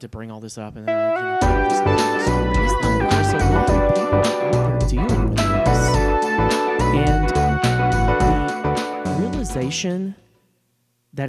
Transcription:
0.87 E5
1.15 F#5
1.41 E1 G3 D4 F#4 G4 B4 G5, kick, closed hi-hat, tambourine
1.70 G3 D4 F#4 B4, closed hi-hat, tambourine
1.85 G1 G3 D4 F#4 G4 B4 D5 A5
1.98 muted clean electric guitar stroke, snare, clap, closed hi-hat, tambourine
2.14 G3 D4 F#4 D5
2.21 A#5
2.26 B1 G3 D4 F#4 B4 B5, closed hi-hat, tambourine
2.43 muted clean electric guitar stroke
2.54 G3 D4 F#4 B4, kick, closed hi-hat
2.71 muted clean electric guitar stroke
2.83 A1, muted clean electric guitar stroke, closed hi-hat, tambourine
2.99 G3 D4 F#4 B4 G5
3.11 G1, muted clean electric guitar stroke, snare, clap, closed hi-hat, tambourine
3.27 G3 D4 F#4 B4
3.39 F#1 G3 D4 F#4 B4 F#5, kick, closed hi-hat, tambourine
3.55 D4 F#4 G4 B4, muted clean electric guitar stroke
3.67 E1 G3 D4 F#4 G4 B4 D5, kick, closed hi-hat, tambourine
3.96 G3 D4 F#4 B4, closed hi-hat, tambourine
4.12 G1 G3 D4 F#4 G4 B4 D5
4.24 muted clean electric guitar stroke, snare, clap, closed hi-hat, tambourine
4.40 G3 D4 F#4 D5
4.52 B1 G3 D4 F#4 B4, closed hi-hat, tambourine
4.68 muted clean electric guitar stroke
4.81 muted clean electric guitar stroke, kick, closed hi-hat, tambourine
4.97 G3 D4 F#4 B4
5.09 A1 G3 D4 F#4 B4, kick, closed hi-hat, tambourine
5.25 muted clean electric guitar stroke
5.37 G1 E5, muted clean electric guitar stroke, snare, clap, closed hi-hat, tambourine
5.53 G3 D4 F#4 B4
5.65 B1 A3 D4 F#4 A4 B4 F#5, kick, closed hi-hat, tambourine
5.82 muted clean electric guitar stroke
5.88 B5
5.93 A3 D4 F#4 B4 A5, kick, closed hi-hat, tambourine
6.22 A3 D4 F#4 B4, closed hi-hat, tambourine
6.38 A1 A3 D4 F#4 A4 B4 D5
6.50 muted clean electric guitar stroke, snare, clap, closed hi-hat, tambourine
6.66 A3 D4 F#4 D5
6.78 B1 A3 D4 F#4 B4 B5, closed hi-hat, tambourine
6.94 F#5, muted clean electric guitar stroke
7.07 muted clean electric guitar stroke, kick, closed hi-hat, tambourine
7.23 A3 D4 F#4 B4
7.35 D2 A3 D4 F#4 B4, closed hi-hat, tambourine
7.51 muted clean electric guitar stroke
7.63 B1, muted clean electric guitar stroke, snare, clap, closed hi-hat, tambourine
7.79 A3 D4 F#4 B4
7.91 A1 A3 D4 F#4 B4, kick, closed hi-hat, tambourine
8.07 D4 F#4 A4 B4, muted clean electric guitar stroke
8.19 B1 A3 D4 F#4 A4 B4, kick, closed hi-hat, tambourine
8.47 A3 D4 F#4 B4, closed hi-hat, tambourine
8.64 D2 A3 D4 F#4 A4 B4 D5
8.76 muted clean electric guitar stroke, snare, clap, closed hi-hat, tambourine
8.92 A3 D4 F#4 D5
9.04 F#2 A3 D4 F#4 B4, open hi-hat, tambourine
9.20 muted clean electric guitar stroke
9.33 muted clean electric guitar stroke, kick, snare, closed hi-hat, tambourine
9.49 A3 D4 F#4 B4, snare
9.62 E2 A3 D4 F#4 B4, closed hi-hat, tambourine
9.77 muted clean electric guitar stroke, snare
9.90 D2, muted clean electric guitar stroke, snare, closed hi-hat, tambourine
10.05 A3 D4 F#4 B4
10.17 A1 A3 D4 F#4 B4, snare, open hi-hat, tambourine
10.33 D4 F#4 A4 B4, muted clean electric guitar stroke, snare

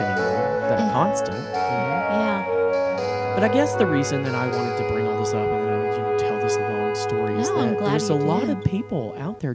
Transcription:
Already playing: G#2 B3 B4
0.05 B4
0.15 A2 C#4 A4, tambourine
0.38 B4
0.61 C#4 A4 C#5
1.32 tambourine
1.53 F#2 C#4 A#4 F#5, tambourine
1.89 F5
2.01 D#5
2.24 C#5
2.47 C#4 A#4
2.71 C#5, tambourine
2.97 G#2 B3 G#4 B4, tambourine
3.47 G#4
3.73 F#4
3.98 G#4
4.25 A#4, tambourine
4.51 G#2 B3 G#4, tambourine

